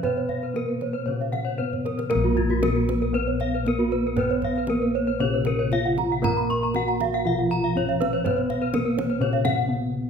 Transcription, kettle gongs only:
0.00 0.51 B2 soft
0.00 1.54 B4 medium
0.54 0.62 B3 soft
1.07 2.58 A#2 soft
1.59 1.67 B3 soft
2.10 3.61 A#4 medium
2.15 5.19 A#1 medium
2.63 2.71 B3 soft
3.67 3.75 B3 soft
4.18 5.69 B4 medium
4.69 4.77 B3 soft
5.21 6.72 A#2 medium
5.72 5.80 B3 soft
6.23 7.71 A#4 medium
6.75 6.83 B3 soft
7.26 8.69 B2 soft
7.75 7.83 B3 soft
8.24 9.64 B4 medium
8.73 8.81 B3 soft
9.21 10.09 A#2 soft
9.68 9.76 B3 soft

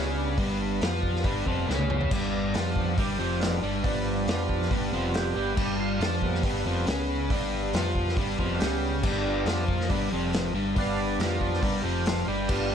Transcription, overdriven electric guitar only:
0.00 0.37 C#3 loud
0.00 0.38 C#4 medium
0.38 0.81 G2 loud
0.38 0.81 G3 loud
0.82 1.24 F3 loud
0.82 1.24 F4 loud
1.25 1.46 G2 medium
1.25 1.46 G3 medium
1.47 1.68 F2 medium
1.47 1.68 F3 medium
1.67 2.10 C#3 loud
1.67 2.11 C#4 loud
2.12 2.54 G2 medium
2.12 2.55 G3 loud
2.55 2.97 F3 loud
2.55 2.98 F4 loud
2.97 3.18 G2 medium
2.97 3.19 G3 loud
3.18 3.62 F2 medium
3.18 3.62 F3 medium
3.63 3.83 G2 medium
3.63 3.84 G3 loud
3.84 4.27 G2 loud
3.84 4.27 G3 loud
4.28 4.71 F3 medium
4.28 4.71 F4 loud
4.71 4.92 G2 medium
4.71 4.92 G3 loud
4.93 5.35 F2 medium
4.93 5.36 F3 loud
5.36 5.55 G2 medium
5.36 5.56 G3 loud
5.56 6.00 G2 loud
5.56 6.00 G3 loud
6.00 6.43 F3 loud
6.00 6.44 F4 loud
6.43 6.65 G2 medium
6.43 6.65 G3 medium
6.66 6.87 F2 medium
6.66 6.87 F3 loud
6.86 7.30 C#3 medium
6.86 7.30 C#4 loud
7.30 7.73 G2 loud
7.30 7.74 G3 loud
7.74 8.17 F3 loud
7.74 8.17 F4 loud
8.17 8.38 G2 medium
8.17 8.39 G3 loud
8.38 8.60 F2 medium
8.38 8.60 F3 loud
8.62 9.04 C#3 medium
8.62 9.04 C#4 medium
9.03 9.46 G2 loud
9.03 9.47 G3 loud
9.46 9.89 F3 loud
9.46 9.90 F4 loud
9.90 10.11 G2 medium
9.90 10.12 G3 loud
10.13 10.54 F2 medium
10.13 10.54 F3 medium
10.54 10.75 G2 medium
10.54 10.75 G3 loud
10.76 11.19 G2 medium
10.76 11.19 G3 loud
11.20 11.63 F3 loud
11.20 11.63 F4 loud
11.62 11.84 G2 loud
11.62 11.84 G3 loud
11.84 12.27 F2 medium
11.84 12.28 F3 loud
12.28 12.48 G2 loud
12.28 12.48 G3 loud
12.49 12.74 G2 medium
12.49 12.74 G3 loud

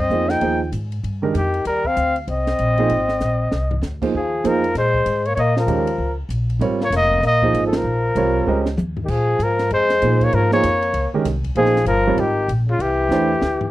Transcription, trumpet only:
0.00 0.31 D#5 medium
0.30 0.61 G5 medium
1.36 1.64 G4 medium
1.67 1.89 A#4 medium
1.87 2.17 F5 medium
2.31 3.80 D#5 medium
4.16 4.49 G#4 medium
4.47 4.77 A#4 medium
4.78 5.27 C5 medium
5.26 5.34 C#5 medium
5.35 5.40 C#5 medium
5.35 5.57 D#5 medium
5.59 6.16 A#4 medium
6.84 6.93 C#5 medium
6.96 7.23 D#5 loud
7.27 7.64 D#5 medium
7.67 7.78 A4 medium
7.76 8.68 A#4 medium
9.05 9.11 G4 medium
9.10 9.45 G#4 medium
9.43 9.72 A#4 medium
9.74 10.26 C5 medium
10.24 10.36 C#5 medium
10.35 10.53 A#4 medium
10.53 11.11 C#5 medium
11.57 11.86 G#4 loud
11.88 12.22 A#4 medium
12.20 12.50 G4 medium
12.71 12.83 F4 medium
12.81 13.71 G4 medium

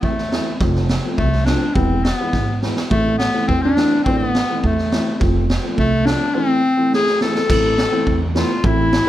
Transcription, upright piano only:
0.00 0.11 E3 medium
0.00 0.11 A3 medium
0.00 0.11 C4 medium
0.32 0.47 E3 medium
0.32 0.46 A3 medium
0.32 0.47 C4 medium
0.61 0.83 F3 medium
0.61 0.83 A3 medium
0.61 0.83 C4 medium
1.04 1.26 F3 medium
1.04 1.26 A3 medium
1.04 1.26 C4 medium
1.47 1.62 F3 medium
1.47 1.62 A3 medium
1.47 1.62 C4 medium
1.76 1.98 E3 medium
1.76 1.98 G#3 medium
1.76 1.98 B3 medium
2.21 2.42 E3 medium
2.21 2.42 G#3 soft
2.21 2.42 B3 medium
2.62 2.77 E3 medium
2.62 2.77 G#3 medium
2.62 2.77 B3 medium
2.91 3.13 E3 medium
2.91 3.13 A3 medium
2.91 3.13 C4 medium
3.34 3.56 E3 medium
3.34 3.56 A3 medium
3.34 3.56 C4 medium
3.76 3.91 E3 medium
3.76 3.92 A3 medium
3.76 3.92 C4 medium
4.06 4.28 E3 medium
4.06 4.28 A3 medium
4.06 4.28 D4 medium
4.49 4.71 E3 medium
4.49 4.71 A3 medium
4.49 4.71 C4 medium
4.92 5.07 E3 medium
4.92 5.07 A3 medium
4.92 5.07 C4 medium
5.19 5.42 F3 medium
5.19 5.42 A3 medium
5.19 5.42 C4 medium
5.63 5.85 F3 medium
5.63 5.85 A3 soft
5.63 5.85 C4 medium
6.07 6.22 F3 medium
6.07 6.22 A3 medium
6.07 6.22 C4 medium
6.35 6.57 E3 medium
6.35 6.57 A3 medium
6.35 6.57 C4 medium
6.77 6.99 E3 medium
6.77 7.00 A3 medium
6.77 6.99 C4 medium
7.22 7.36 E3 medium
7.22 7.36 A3 medium
7.22 7.36 C4 medium
7.49 7.71 E3 medium
7.49 7.71 A3 medium
7.49 7.71 C4 medium
7.91 8.14 E3 medium
7.91 8.14 A3 medium
7.91 8.13 C4 medium
8.35 8.49 E3 medium
8.35 8.50 A3 medium
8.35 8.49 B3 medium
8.63 8.85 E3 medium
8.63 8.85 A3 medium
8.63 8.85 C4 medium

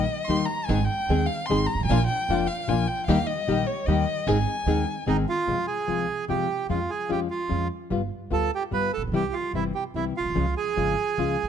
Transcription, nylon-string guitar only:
0.29 0.46 D#3 medium
0.29 0.46 G3 medium
0.29 0.46 A#3 medium
0.29 0.46 D#4 medium
0.29 0.46 G4 medium
0.69 0.78 D#3 medium
0.69 0.78 G#3 medium
0.69 0.78 C4 medium
0.69 0.79 D#4 medium
0.69 0.79 G#4 medium
1.09 1.27 D#3 medium
1.09 1.27 G#3 medium
1.09 1.27 C4 medium
1.09 1.27 D#4 medium
1.09 1.27 G#4 medium
1.50 1.67 D#3 medium
1.50 1.67 G#3 medium
1.50 1.67 C4 medium
1.50 1.67 D#4 medium
1.50 1.67 G#4 medium
1.91 1.99 F3 medium
1.91 1.99 A#3 medium
1.91 1.99 D4 medium
1.91 1.99 F4 medium
2.30 2.46 F3 medium
2.30 2.46 A#3 medium
2.30 2.46 D4 medium
2.30 2.47 F4 medium
2.68 2.85 F3 medium
2.68 2.85 A#3 medium
2.68 2.85 D4 medium
2.68 2.85 F4 medium
3.08 3.17 D#3 medium
3.08 3.17 G3 medium
3.08 3.17 A#3 medium
3.08 3.17 D#4 medium
3.08 3.17 G4 medium
3.48 3.65 D#3 medium
3.48 3.65 G3 medium
3.48 3.65 A#3 medium
3.48 3.65 D#4 medium
3.48 3.65 G4 medium
3.88 4.04 D#3 medium
3.88 4.04 G3 medium
3.88 4.04 A#3 medium
3.88 4.05 D#4 medium
3.88 4.04 G4 medium
4.27 4.36 D#3 medium
4.27 4.36 G#3 medium
4.27 4.36 C4 medium
4.27 4.36 D#4 medium
4.27 4.37 G#4 medium
4.67 4.84 D#3 medium
4.67 4.84 G#3 medium
4.67 4.84 C4 medium
4.67 4.84 D#4 medium
4.67 4.84 G#4 medium
5.07 5.24 D#3 medium
5.07 5.25 G#3 medium
5.07 5.24 C4 medium
5.07 5.25 D#4 medium
5.07 5.25 G#4 medium
5.47 5.57 C3 soft
5.47 5.57 F3 soft
5.47 5.57 G#3 soft
5.47 5.57 C4 medium
5.47 5.57 F4 medium
5.87 6.05 C3 soft
5.87 6.06 F3 soft
5.87 6.06 G#3 soft
5.87 6.06 C4 soft
5.87 6.06 F4 soft
6.28 6.46 C3 soft
6.28 6.46 F3 soft
6.28 6.47 G#3 soft
6.28 6.47 C4 soft
6.28 6.47 F4 soft
6.69 6.79 F3 soft
6.69 6.79 G#3 soft
6.69 6.79 C#4 medium
6.69 6.79 F4 medium
7.09 7.27 F3 soft
7.09 7.27 G#3 soft
7.09 7.27 C#4 soft
7.09 7.27 F4 medium
7.49 7.67 F3 soft
7.49 7.67 G#3 soft
7.49 7.67 C#4 medium
7.49 7.67 F4 soft
7.90 8.00 G3 medium
7.90 8.00 B3 medium
7.90 8.01 F4 medium
8.31 8.48 G3 soft
8.31 8.48 B3 medium
8.31 8.49 F4 medium
8.71 8.89 G3 soft
8.71 8.89 B3 medium
8.71 8.90 F4 medium
9.13 9.22 C3 medium
9.13 9.22 E3 medium
9.13 9.22 G3 medium
9.13 9.23 C4 medium
9.13 9.23 E4 medium
9.55 9.72 C3 soft
9.55 9.72 E3 soft
9.55 9.72 G3 medium
9.55 9.72 C4 soft
9.55 9.72 E4 medium
9.96 10.13 C3 soft
9.96 10.13 E3 soft
9.96 10.13 G3 soft
9.96 10.13 C4 medium
9.96 10.13 E4 soft
10.35 10.45 C#3 medium
10.35 10.45 F3 medium
10.35 10.45 G#3 medium
10.35 10.45 C#4 medium
10.35 10.45 F4 medium
10.76 10.94 C#3 soft
10.76 10.95 F3 soft
10.76 10.95 G#3 soft
10.76 10.95 C#4 medium
10.76 10.95 F4 medium
11.18 11.35 C#3 soft
11.18 11.36 F3 medium
11.18 11.36 G#3 medium
11.18 11.36 C#4 medium
11.18 11.36 F4 medium

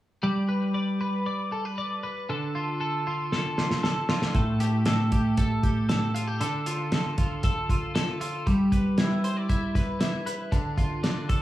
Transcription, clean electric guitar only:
0.23 2.29 G3 medium
0.23 0.74 D5 medium
0.49 1.00 B4 medium
0.74 1.26 D5 medium
1.01 1.52 B4 medium
1.26 1.78 D5 medium
1.52 1.65 A4 soft
1.65 2.02 B4 soft
1.78 2.29 D5 medium
2.03 2.34 B4 soft
2.29 4.35 D3 medium
2.29 2.80 A4 medium
2.55 3.06 F4 medium
2.81 3.32 A4 medium
3.07 3.57 F4 medium
3.33 3.83 A4 medium
3.58 4.08 F4 soft
3.83 4.35 A4 medium
4.09 4.40 F4 medium
4.35 6.41 A2 medium
4.35 4.86 A4 medium
4.60 5.11 G4 medium
4.86 5.37 A4 medium
5.12 5.62 G4 soft
5.38 5.88 A4 medium
5.63 6.14 G4 soft
5.89 6.41 A4 medium
6.15 6.27 F4 medium
6.28 6.46 G4 soft
6.41 8.46 D3 medium
6.41 6.91 A4 medium
6.66 7.17 F4 medium
6.93 7.43 A4 medium
7.18 7.69 F4 medium
7.44 7.94 A4 medium
7.70 8.20 F4 soft
7.95 8.51 A4 medium
8.21 8.52 F4 medium
8.47 10.51 G3 medium
8.72 9.74 B4 medium
8.99 9.48 E4 medium
9.24 9.37 C5 medium
9.37 10.57 D5 medium
9.49 9.99 E4 medium
9.75 10.25 B4 soft
10.00 10.57 E4 soft
10.26 10.57 B4 soft
10.52 11.41 D3 medium
10.78 11.41 F4 medium
11.03 11.41 D4 soft
11.29 11.41 A4 medium

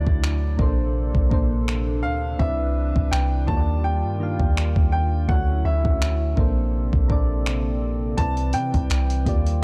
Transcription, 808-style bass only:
0.07 0.57 D2 loud
0.59 1.12 A#1 loud
1.15 2.05 A#1 loud
2.03 2.38 D2 medium
2.40 2.93 C2 loud
2.96 3.11 C2 medium
3.12 3.47 C2 loud
3.48 4.05 D#2 loud
4.04 4.38 G2 medium
4.40 4.74 D#2 loud
4.76 5.27 D#2 loud
5.29 5.64 D2 loud
5.65 5.84 D2 loud
5.85 6.35 D2 loud
6.37 6.91 A#1 loud
6.93 8.14 A#1 loud
8.18 8.55 C2 loud
8.54 8.73 C3 loud
8.74 8.89 C2 loud
8.90 9.25 C2 loud
9.26 9.63 D#2 loud

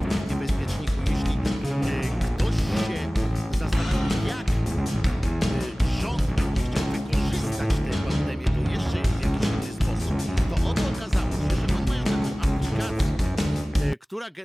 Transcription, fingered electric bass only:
0.00 0.16 F#2 medium
0.29 0.37 C#2 medium
0.49 0.57 F#2 loud
0.59 0.74 F#1 medium
0.97 1.04 F#1 medium
1.06 1.29 C#2 loud
1.35 1.50 B1 medium
1.64 1.84 C#3 medium
1.83 1.98 B1 medium
2.02 2.12 B1 medium
2.12 2.34 A#1 medium
2.40 2.70 A1 medium
2.68 2.83 A2 medium
2.96 3.03 E2 medium
3.15 3.23 A2 loud
3.24 3.39 A1 medium
3.63 3.70 A1 medium
3.72 3.80 A1 loud
3.91 4.06 C#2 medium
4.11 4.25 A1 medium
4.48 4.63 A1 medium
4.66 4.74 E2 medium
4.76 4.84 C#2 medium
4.94 5.02 A1 medium
5.04 5.12 B1 loud
5.23 5.39 E2 medium
5.43 5.58 B1 medium
5.80 5.96 B1 medium
6.00 6.08 F#2 medium
6.10 6.17 D2 medium
6.28 6.36 B1 medium
6.38 6.45 C#2 loud
6.56 6.72 B2 medium
6.75 6.90 C#2 medium
7.12 7.28 C#2 medium
7.32 7.40 C#2 medium
7.43 7.50 A2 medium
7.61 7.68 A2 medium
7.71 7.78 D2 loud
7.88 8.04 F#2 medium
8.06 8.22 D2 medium
8.47 8.62 D2 loud
8.65 8.73 A1 medium
8.74 8.82 F#2 medium
8.93 9.01 F#2 medium
9.04 9.11 A1 loud
9.23 9.38 C#2 medium
9.40 9.56 A1 medium
9.80 9.95 A1 loud
9.99 10.06 E2 medium
10.08 10.16 C#2 medium
10.28 10.35 F#2 medium
10.38 10.45 B1 loud
10.57 10.71 E2 medium
10.75 10.90 B1 medium
11.13 11.28 B1 medium
11.30 11.38 F#2 medium
11.39 11.47 D2 medium
11.57 11.65 B1 medium
11.69 11.76 C#2 loud
11.87 12.02 B2 medium
12.05 12.20 C#2 medium
12.44 12.59 C#2 medium
12.60 12.69 C#2 medium
12.71 12.79 A2 medium
12.89 12.98 A2 medium
13.00 13.08 D2 loud
13.19 13.34 F#2 medium
13.38 13.53 D2 medium
13.76 13.91 D2 medium

